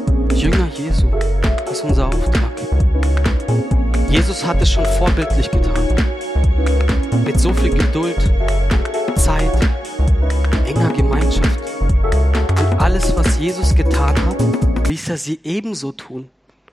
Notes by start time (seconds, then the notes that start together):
Already playing: C#5 C#6
0.07 A#1 A#3 C4 C#4 G#4, kick, closed hi-hat
0.30 A#3 C4 C#4 G#4, finger snap, open hi-hat
0.44 F1, closed hi-hat
0.53 kick, snare, closed hi-hat
0.76 open hi-hat
0.90 F#1
0.98 kick, closed hi-hat
1.13 F#4 G#4 A4 E5
1.21 finger snap, open hi-hat
1.44 F#4 G#4 A4 E5, kick, snare, closed hi-hat
1.58 finger snap, closed hi-hat
1.67 F#4 G#4 A4 E5, open hi-hat
1.89 D#1 D#4 F4 F#4 C#5, kick, closed hi-hat
2.12 D#4 F4 F#4 C#5, finger snap, open hi-hat
2.26 A#1, closed hi-hat
2.35 kick, snare, closed hi-hat
2.57 open hi-hat
2.72 C#2
2.80 kick, closed hi-hat
2.94 C#4 D#4 E4 B4
3.03 finger snap, open hi-hat
3.17 finger snap
3.26 C#4 D#4 E4 B4, kick, snare, closed hi-hat
3.40 closed hi-hat
3.48 A#2 A#3 C4 C#4 G#4, open hi-hat
3.71 A#1 A#3 C4 C#4 G#4, kick, closed hi-hat
3.94 A#3 C4 C#4 G#4, finger snap, open hi-hat
4.08 F1, closed hi-hat
4.17 kick, snare, closed hi-hat
4.31 closed hi-hat
4.39 open hi-hat
4.54 F#1
4.62 kick, closed hi-hat
4.76 F#4 G#4 A4 E5
4.85 F#4 G#4 A4 E5, finger snap, open hi-hat
5.07 kick, snare, closed hi-hat
5.22 F#4 G#4 A4 E5, finger snap, closed hi-hat
5.30 A1, open hi-hat
5.53 D#1 D#4 F4 F#4 C#5, kick, closed hi-hat
5.76 D#4 F4 F#4 C#5, finger snap, open hi-hat
5.90 A#1, closed hi-hat
5.98 kick, snare, closed hi-hat
6.21 open hi-hat
6.35 C#2
6.44 kick, closed hi-hat
6.58 C#4 D#4 E4 B4
6.66 finger snap, open hi-hat
6.81 finger snap
6.89 C#4 D#4 E4 B4, kick, snare, closed hi-hat
7.03 closed hi-hat
7.12 A#2 A#3 C4 C#4 G#4, open hi-hat
7.26 high bongo
7.35 A#1 A#3 C4 C#4 G#4, kick, closed hi-hat
7.49 high bongo
7.57 A#3 C4 C#4 G#4, finger snap, open hi-hat
7.72 F1, closed hi-hat
7.80 kick, snare, closed hi-hat
8.03 open hi-hat
8.17 F#1
8.26 kick, closed hi-hat
8.40 F#4 G#4 A4 E5
8.48 finger snap, open hi-hat
8.71 F#4 G#4 A4 E5, kick, snare, closed hi-hat
8.85 finger snap, closed hi-hat
8.94 F#4 G#4 A4 E5, open hi-hat
9.08 high bongo
9.16 D#1 D#4 F4 F#4 C#5, kick, closed hi-hat
9.39 D#4 F4 F#4 C#5, finger snap, open hi-hat
9.54 A#1, closed hi-hat
9.62 kick, snare, closed hi-hat
9.85 open hi-hat
9.99 C#2
10.08 kick, closed hi-hat
10.22 C#4 D#4 E4 B4
10.30 finger snap, open hi-hat
10.44 finger snap
10.53 C#4 D#4 E4 B4, kick, snare, closed hi-hat
10.67 closed hi-hat
10.76 A#2 A#3 C4 C#4 G#4, open hi-hat
10.90 high bongo
10.98 A#1 A#3 C4 C#4 G#4, kick, closed hi-hat
11.13 high bongo
11.21 A#3 C4 C#4 G#4, finger snap, open hi-hat
11.35 F1, closed hi-hat
11.44 kick, snare, closed hi-hat
11.58 closed hi-hat
11.67 open hi-hat
11.81 F#1
11.89 kick, closed hi-hat
12.04 F#4 G#4 A4 E5
12.12 C#2, finger snap, open hi-hat
12.35 F#4 G#4 A4 E5, snare, closed hi-hat
12.49 F#2, finger snap, closed hi-hat
12.57 F#4 G#4 A4 E5, clap, open hi-hat
12.72 closed hi-hat, high bongo
12.80 D#1 D#4 F4 F#4 C#5 C#6, kick, closed hi-hat, cabasa
12.95 cabasa
13.03 D#4 F4 F#4 C#5, finger snap, open hi-hat, cabasa
13.17 A#1, closed hi-hat, cabasa
13.25 kick, snare, closed hi-hat, cabasa
13.39 cabasa
13.48 open hi-hat, cabasa
13.62 C#2, cabasa
13.71 kick, closed hi-hat, cabasa
13.85 C#4 D#4 E4 B4, cabasa
13.94 finger snap, open hi-hat, cabasa
14.08 finger snap, cabasa
14.16 C#4 D#4 E4 B4, kick, snare, closed hi-hat, cabasa
14.31 closed hi-hat, cabasa
14.39 A#2 A#3 C4 C#4 G#4, open hi-hat, cabasa
14.53 high bongo, cabasa
14.62 A#1 A#3 C4 C#4 G#4, kick, closed hi-hat, cabasa
14.76 high bongo, cabasa
14.85 A#3 C4 C#4 G#4, finger snap, open hi-hat, cabasa